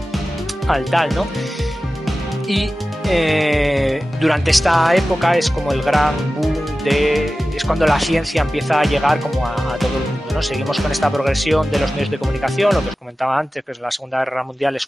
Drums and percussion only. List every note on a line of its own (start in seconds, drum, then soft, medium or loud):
0.02 closed hi-hat soft
0.14 kick loud
0.14 snare loud
0.14 closed hi-hat medium
0.26 closed hi-hat soft
0.38 closed hi-hat medium
0.50 closed hi-hat soft
0.62 kick loud
0.62 closed hi-hat medium
0.74 closed hi-hat soft
0.86 closed hi-hat medium
0.99 closed hi-hat soft
1.11 kick loud
1.11 snare loud
1.11 closed hi-hat medium
1.23 closed hi-hat soft
1.35 closed hi-hat medium
1.47 closed hi-hat soft
1.59 kick loud
1.59 closed hi-hat medium
1.71 closed hi-hat soft
1.83 kick medium
1.95 closed hi-hat soft
2.07 kick loud
2.07 snare loud
2.07 closed hi-hat loud
2.20 closed hi-hat soft
2.32 closed hi-hat medium
2.44 closed hi-hat soft
2.56 kick loud
2.56 closed hi-hat medium
2.68 closed hi-hat soft
2.80 closed hi-hat medium
2.92 closed hi-hat soft
3.04 kick loud
3.04 snare loud
3.04 closed hi-hat medium
3.16 closed hi-hat soft
3.29 snare soft
3.29 closed hi-hat medium
3.41 closed hi-hat soft
3.53 kick loud
3.53 closed hi-hat loud
3.65 closed hi-hat soft
3.77 kick medium
3.77 closed hi-hat soft
3.89 closed hi-hat soft
4.01 high tom medium
4.13 high tom medium
4.37 mid tom medium
4.49 kick loud
4.49 closed hi-hat loud
4.49 crash loud
4.61 closed hi-hat soft
4.74 closed hi-hat medium
4.86 closed hi-hat soft
4.98 kick loud
4.98 snare loud
4.98 clap loud
4.98 closed hi-hat loud
5.10 closed hi-hat soft
5.22 closed hi-hat medium
5.34 closed hi-hat soft
5.46 kick loud
5.46 closed hi-hat loud
5.58 closed hi-hat soft
5.70 kick medium
5.70 closed hi-hat medium
5.82 closed hi-hat soft
5.94 kick loud
5.94 snare loud
5.94 clap loud
5.94 closed hi-hat loud
6.07 closed hi-hat soft
6.19 closed hi-hat soft
6.43 kick loud
6.43 closed hi-hat loud
6.55 closed hi-hat soft
6.67 closed hi-hat medium
6.79 closed hi-hat soft
6.91 kick loud
6.91 snare loud
6.91 clap loud
6.91 closed hi-hat medium
7.03 closed hi-hat soft
7.16 closed hi-hat medium
7.28 closed hi-hat soft
7.40 kick loud
7.40 closed hi-hat medium
7.52 closed hi-hat soft
7.64 kick medium
7.64 closed hi-hat medium
7.76 closed hi-hat soft
7.88 kick loud
7.88 snare loud
7.88 clap loud
7.88 closed hi-hat medium
8.00 closed hi-hat soft
8.13 closed hi-hat soft
8.36 kick loud
8.36 closed hi-hat medium
8.49 closed hi-hat soft
8.61 closed hi-hat medium
8.73 closed hi-hat soft
8.85 kick loud
8.85 snare loud
8.85 clap loud
8.85 closed hi-hat medium
8.97 closed hi-hat soft
9.09 closed hi-hat medium
9.21 closed hi-hat soft
9.33 kick loud
9.33 closed hi-hat medium
9.45 closed hi-hat soft
9.57 kick medium
9.57 closed hi-hat medium
9.70 closed hi-hat soft
9.82 kick loud
9.82 snare loud
9.82 clap loud
9.82 closed hi-hat loud
9.94 closed hi-hat soft
10.06 closed hi-hat soft
10.30 kick loud
10.30 closed hi-hat medium
10.42 closed hi-hat soft
10.54 closed hi-hat medium
10.66 closed hi-hat soft
10.78 kick loud
10.78 snare loud
10.78 clap loud
10.78 closed hi-hat medium
10.91 closed hi-hat soft
11.03 closed hi-hat medium
11.15 closed hi-hat soft
11.27 kick loud
11.27 closed hi-hat medium
11.39 closed hi-hat soft
11.51 kick medium
11.51 closed hi-hat medium
11.63 closed hi-hat soft
11.75 kick loud
11.75 snare loud
11.75 clap loud
11.75 closed hi-hat medium
11.87 closed hi-hat soft
11.99 closed hi-hat soft
12.24 kick loud
12.24 closed hi-hat medium
12.36 closed hi-hat soft
12.48 closed hi-hat medium
12.60 closed hi-hat soft
12.72 kick loud
12.72 snare loud
12.72 clap loud
12.72 closed hi-hat medium
12.84 closed hi-hat soft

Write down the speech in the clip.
al tal, ¿no? Y eh, durante esta época es como el gran boom de es cuando la ciencia empieza a llegar como a, todo el mundo no seguimos con esta progresión de los medios de comunicación lo que os comentaba antes que es la segunda guerra mundial es